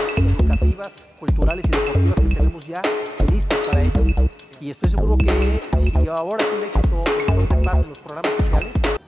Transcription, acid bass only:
0.17 0.34 F#2 medium
0.39 0.56 D2 loud
0.62 0.71 D2 medium
1.42 1.48 A1 medium
1.95 2.12 F#2 medium
2.17 2.34 C2 loud
2.39 2.49 C2 medium
3.20 3.26 G1 medium
3.73 3.90 E2 medium
3.95 4.12 C2 loud
4.17 4.27 C2 medium
4.98 5.08 G1 medium
5.06 5.57 C2 medium
5.73 5.90 D2 loud
5.95 6.04 D2 medium
6.75 6.81 A1 medium
7.28 7.45 F#2 medium
7.50 7.67 D2 loud
7.73 7.82 D2 medium
8.53 8.59 A1 medium

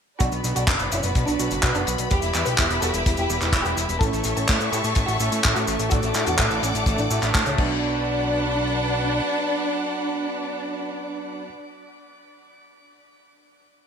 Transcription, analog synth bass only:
0.21 0.30 B1 loud
0.32 0.42 B1 medium
0.44 0.54 B1 medium
0.56 0.66 B1 medium
0.67 0.77 F#1 loud
0.80 0.89 F#1 medium
0.92 1.01 F#1 medium
1.04 1.13 F#1 medium
1.15 1.25 B1 loud
1.28 1.37 B1 medium
1.40 1.49 B1 medium
1.51 1.61 F#1 medium
1.63 1.73 B1 loud
1.75 1.85 F#1 medium
1.87 1.97 B1 medium
1.99 2.09 B1 medium
2.11 2.21 E1 loud
2.23 2.32 E1 medium
2.35 2.44 E2 medium
2.47 2.56 B1 medium
2.59 2.68 E1 loud
2.71 2.80 E1 medium
2.82 2.92 E1 medium
2.94 3.04 E1 medium
3.06 3.16 E1 loud
3.18 3.27 E1 medium
3.30 3.39 E1 medium
3.42 3.51 E1 medium
3.53 3.63 E1 loud
3.65 3.75 E1 medium
3.77 3.87 E1 medium
3.89 3.99 E1 medium
4.01 4.10 A1 loud
4.13 4.23 A1 medium
4.25 4.34 A1 medium
4.37 4.46 A1 medium
4.49 4.58 A2 loud
4.60 4.70 A2 medium
4.72 4.82 A2 medium
4.84 4.94 A2 medium
4.96 5.06 A1 loud
5.08 5.18 A1 medium
5.20 5.30 A1 medium
5.32 5.42 A2 medium
5.45 5.54 A1 loud
5.56 5.65 A2 medium
5.68 5.77 A1 medium
5.80 5.89 A1 medium
5.92 6.01 A1 loud
6.03 6.13 A1 medium
6.15 6.25 A2 medium
6.27 6.37 E2 medium
6.39 6.49 A1 loud
6.51 6.61 A1 medium
6.63 6.73 A1 medium
6.75 6.84 A1 medium
6.86 6.96 A1 loud
6.99 7.08 A1 medium
7.11 7.20 A1 medium
7.23 7.32 A1 medium
7.35 7.44 A2 loud
7.46 7.56 C#2 medium
7.58 9.21 B1 loud

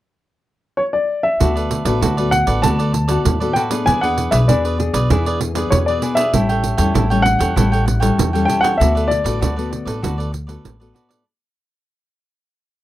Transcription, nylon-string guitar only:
1.41 1.99 D3 soft
1.41 1.82 A3 soft
1.41 1.82 B3 soft
1.41 1.82 F#4 medium
1.86 2.12 A3 medium
1.86 2.12 B3 medium
1.86 2.13 F#4 medium
2.03 2.61 A2 soft
2.19 2.59 A3 medium
2.19 2.60 B3 medium
2.19 2.60 F#4 medium
2.63 3.22 D3 medium
2.63 3.05 A3 soft
2.63 3.05 B3 medium
2.63 3.05 F#4 medium
3.09 3.35 A3 medium
3.09 3.36 B3 medium
3.09 3.36 F#4 medium
3.26 3.84 A2 medium
3.41 3.67 A3 medium
3.41 3.67 B3 medium
3.41 3.67 F#4 medium
3.71 4.01 B3 medium
3.71 4.02 D4 medium
3.71 4.02 G#4 medium
3.86 4.45 E3 medium
4.02 4.44 B3 medium
4.02 4.44 D4 medium
4.02 4.44 G#4 medium
4.49 5.07 B2 medium
4.49 4.75 B3 medium
4.49 4.75 D4 medium
4.49 4.75 G#4 medium
4.79 4.97 B3 medium
4.79 4.98 D4 medium
4.79 4.98 G#4 medium
5.10 5.69 E3 medium
5.10 5.52 B3 medium
5.10 5.52 D4 medium
5.10 5.52 G#4 medium
5.55 5.97 B3 medium
5.55 5.97 D4 medium
5.55 5.97 G#4 medium
5.72 6.30 B2 medium
6.02 6.22 B3 medium
6.02 6.22 D4 medium
6.02 6.23 G#4 medium
6.33 6.92 A2 soft
6.33 6.75 G3 soft
6.33 6.75 C#4 medium
6.33 6.75 E4 medium
6.79 7.05 G3 medium
6.79 7.06 C#4 medium
6.79 7.06 E4 medium
6.95 7.54 E3 medium
7.11 7.52 G3 medium
7.11 7.53 C#4 medium
7.11 7.53 E4 medium
7.57 8.16 A2 soft
7.57 7.99 G3 medium
7.57 7.99 C#4 soft
7.57 7.99 E4 medium
8.02 8.28 G3 medium
8.02 8.29 C#4 medium
8.02 8.29 E4 medium
8.18 8.77 E3 medium
8.34 8.75 G3 medium
8.34 8.76 C#4 medium
8.34 8.76 E4 medium
8.81 9.39 D3 soft
8.81 9.22 A3 medium
8.81 9.22 B3 soft
8.81 9.22 F#4 medium
9.25 9.52 A3 medium
9.25 9.52 B3 medium
9.25 9.52 F#4 medium
9.42 10.00 A2 soft
9.58 9.99 A3 medium
9.58 9.99 B3 medium
9.58 9.99 F#4 medium
10.03 10.62 D3 medium
10.03 10.32 A3 soft
10.03 10.32 B3 medium
10.03 10.32 F#4 medium
10.48 10.75 A3 medium
10.48 10.75 B3 medium
10.48 10.75 F#4 medium
10.64 11.23 A2 medium
10.80 11.21 A3 medium
10.80 11.21 B3 medium
10.80 11.22 F#4 medium

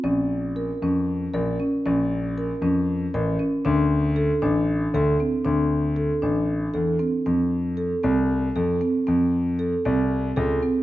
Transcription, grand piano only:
0.04 0.68 A#1 medium
0.82 1.25 F2 medium
1.34 1.55 A#1 medium
1.86 2.50 A#1 medium
2.62 3.04 F2 loud
3.14 3.35 A1 loud
3.65 4.29 D2 loud
4.42 4.85 A1 loud
4.94 5.15 D2 medium
5.45 6.09 D2 medium
6.23 6.65 A1 medium
6.74 6.96 E2 medium
7.26 7.91 F2 medium
8.04 8.47 C2 medium
8.56 8.77 F2 loud
9.08 9.72 F2 loud
9.86 10.28 C2 medium
10.37 10.59 C#2 loud

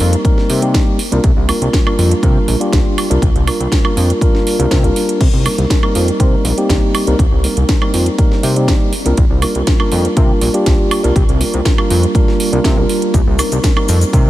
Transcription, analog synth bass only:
0.00 0.16 F2 loud
0.50 0.79 C3 medium
1.12 1.19 C2 medium
1.24 1.32 C2 medium
1.36 1.51 C2 medium
1.61 1.69 C2 medium
1.98 2.14 F2 medium
2.23 2.38 C3 medium
2.48 2.56 A#1 loud
2.73 2.80 C2 medium
3.11 3.18 C2 medium
3.22 3.30 C2 medium
3.35 3.50 C2 medium
3.60 3.67 C2 medium
3.97 4.12 F2 medium
4.59 4.67 C2 medium
4.71 4.85 C3 medium
4.84 4.91 C2 loud
5.21 5.28 C2 medium
5.33 5.48 C2 medium
5.58 5.66 C2 medium
5.95 6.11 F2 medium
6.20 6.35 C3 medium
6.45 6.52 A#1 loud
6.69 6.77 C2 medium
7.07 7.14 C2 medium
7.19 7.27 C2 medium
7.32 7.47 C2 medium
7.57 7.64 C2 medium
7.94 8.09 F2 medium
8.43 8.73 C3 medium
9.06 9.13 C2 medium
9.18 9.25 C2 medium
9.30 9.45 C2 medium
9.55 9.62 C2 medium
9.92 10.07 F2 medium
10.17 10.32 C3 medium
10.41 10.49 A#1 loud
10.66 10.74 C2 medium
11.04 11.11 C2 medium
11.16 11.24 C2 loud
11.29 11.43 C2 medium
11.54 11.61 C2 medium
11.90 12.06 F2 medium
12.53 12.60 C2 medium
12.64 12.79 C3 medium
12.77 12.85 C2 loud
13.14 13.22 C2 loud
13.27 13.42 C2 medium
13.52 13.59 C2 medium
13.89 14.04 F2 medium
14.13 14.29 C3 medium

